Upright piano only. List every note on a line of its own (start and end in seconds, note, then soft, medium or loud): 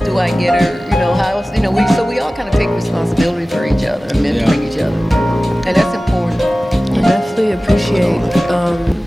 0.00 0.29 C4 medium
0.00 0.29 C#4 medium
0.00 0.29 D#4 medium
0.00 0.50 G#4 medium
0.00 1.79 A#4 medium
0.00 0.94 C5 medium
0.00 0.49 D#5 loud
0.28 2.82 G#3 medium
0.28 2.82 C4 medium
0.28 2.82 C#4 medium
0.28 2.82 D#4 medium
0.48 0.90 G#4 medium
0.48 0.89 F5 loud
0.92 1.74 C5 medium
0.92 1.79 G#5 loud
1.76 1.89 A#4 medium
1.76 1.89 F#5 loud
1.88 2.45 G#4 medium
1.88 2.49 F5 medium
2.48 2.53 D5 medium
2.53 3.47 G#4 medium
2.53 3.46 D#5 medium
3.51 5.11 G#3 medium
3.51 5.12 C#4 medium
3.51 5.12 D#4 medium
3.51 6.04 C5 medium
4.47 5.08 C4 medium
4.47 5.07 G#4 medium
5.11 5.58 G#3 medium
5.11 5.58 C4 soft
5.11 5.73 C#4 medium
5.11 5.59 D#4 medium
5.11 5.77 A#4 medium
5.75 6.37 F4 medium
5.75 6.42 C#5 loud
6.39 7.02 D#4 medium
6.39 7.06 C5 medium
7.03 7.66 G#4 medium
7.03 7.64 F5 loud
7.68 8.62 G#3 medium
7.68 8.63 C#4 medium
7.68 8.63 D#4 medium
7.68 8.26 G#4 medium
7.68 8.27 C5 medium
7.68 8.30 D#5 loud
8.28 8.34 C5 medium
8.33 8.92 F4 medium
8.33 8.92 C#5 medium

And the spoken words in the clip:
do I get her? You know, how else? You know, we so mm-hmm. we all kind of take responsibility for each other, and mentoring Yeah. each other, and that's important. I definitely appreciate um,